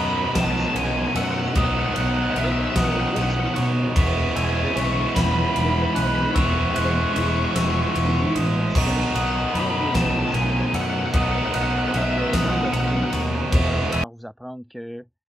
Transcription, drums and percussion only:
0.35 kick medium
0.35 snare loud
0.35 ride loud
0.76 ride loud
1.16 ride medium
1.55 kick loud
1.55 ride loud
1.96 ride medium
2.36 ride medium
2.76 kick medium
2.76 snare loud
2.76 ride loud
3.16 ride medium
3.56 ride medium
3.96 kick loud
3.96 ride loud
4.36 ride medium
4.77 ride medium
5.16 kick medium
5.16 snare loud
5.16 ride loud
5.56 ride medium
5.96 ride medium
6.36 kick loud
6.36 ride loud
6.76 ride medium
7.16 ride medium
7.56 snare loud
7.56 ride loud
7.95 ride medium
8.36 ride medium
8.75 kick loud
8.75 crash loud
9.15 ride medium
9.55 ride medium
9.95 kick medium
9.95 snare loud
9.95 ride loud
10.34 ride medium
10.74 ride medium
11.14 kick loud
11.14 ride loud
11.54 ride medium
11.94 ride medium
12.33 kick medium
12.33 snare loud
12.33 ride loud
12.73 ride medium
13.13 ride medium
13.52 kick loud
13.52 ride loud
13.92 ride medium

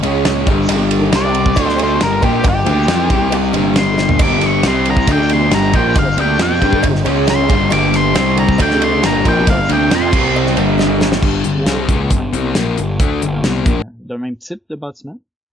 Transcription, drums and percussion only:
0.03 ride medium
0.03 cowbell medium
0.25 snare loud
0.25 ride loud
0.25 cowbell medium
0.47 kick loud
0.47 ride medium
0.47 cowbell medium
0.69 ride loud
0.69 cowbell loud
0.91 ride medium
1.12 snare loud
1.12 ride loud
1.12 cowbell medium
1.35 ride medium
1.46 kick medium
1.56 kick loud
1.56 ride loud
1.56 cowbell loud
1.69 snare soft
1.78 ride medium
1.78 cowbell medium
2.01 snare loud
2.01 ride loud
2.01 cowbell medium
2.22 kick medium
2.22 ride medium
2.22 cowbell medium
2.44 kick loud
2.44 ride medium
2.44 cowbell loud
2.66 ride medium
2.88 snare loud
2.88 ride loud
2.88 cowbell medium
3.10 kick loud
3.10 ride medium
3.32 ride loud
3.32 cowbell medium
3.53 ride medium
3.53 cowbell medium
3.76 snare loud
3.76 ride loud
3.76 cowbell medium
3.98 snare medium
3.98 cowbell medium
4.09 floor tom medium
4.19 kick loud
4.19 cowbell medium
4.19 crash loud
4.41 snare soft
4.41 ride medium
4.63 snare loud
4.63 ride loud
4.63 cowbell medium
4.86 ride medium
4.97 kick medium
5.07 kick loud
5.07 ride loud
5.07 cowbell medium
5.29 ride medium
5.29 cowbell medium
5.51 snare loud
5.51 ride loud
5.51 cowbell medium
5.73 kick medium
5.73 ride medium
5.73 cowbell medium
5.96 kick loud
5.96 ride loud
5.96 cowbell medium
6.18 ride medium
6.39 snare loud
6.39 ride loud
6.39 cowbell medium
6.62 kick medium
6.62 ride medium
6.73 kick medium
6.83 kick loud
6.83 ride loud
6.83 cowbell medium
6.95 snare soft
7.05 ride medium
7.05 cowbell medium
7.27 snare loud
7.27 ride loud
7.27 cowbell medium
7.49 kick loud
7.49 ride medium
7.49 cowbell medium
7.70 ride loud
7.70 cowbell medium
7.94 snare soft
7.94 ride medium
8.15 snare loud
8.15 ride loud
8.15 cowbell medium
8.37 ride medium
8.49 kick medium
8.58 kick loud
8.58 ride loud
8.58 cowbell medium
8.71 snare soft
8.82 ride medium
8.82 cowbell medium
9.03 snare loud
9.03 ride loud
9.03 cowbell medium
9.25 kick medium
9.25 ride medium
9.25 cowbell medium
9.47 kick loud
9.47 ride loud
9.47 cowbell medium
9.69 ride medium
9.91 snare loud
9.91 ride loud
9.91 cowbell medium
10.13 kick loud
10.13 crash loud
10.36 cowbell medium
10.46 snare soft
10.57 ride medium
10.57 cowbell medium
10.79 snare medium
10.79 cowbell medium
11.01 snare medium
11.01 cowbell medium
11.12 snare loud
11.23 kick medium
11.23 crash medium
11.44 closed hi-hat medium
11.66 snare loud
11.66 closed hi-hat medium
11.89 kick medium
11.89 closed hi-hat medium
12.10 kick medium
12.10 closed hi-hat medium
12.33 closed hi-hat medium
12.55 snare loud
12.55 closed hi-hat medium
12.77 closed hi-hat medium
13.00 kick loud
13.00 closed hi-hat medium
13.22 closed hi-hat medium
13.44 snare loud
13.44 closed hi-hat medium
13.66 kick loud
13.66 closed hi-hat medium

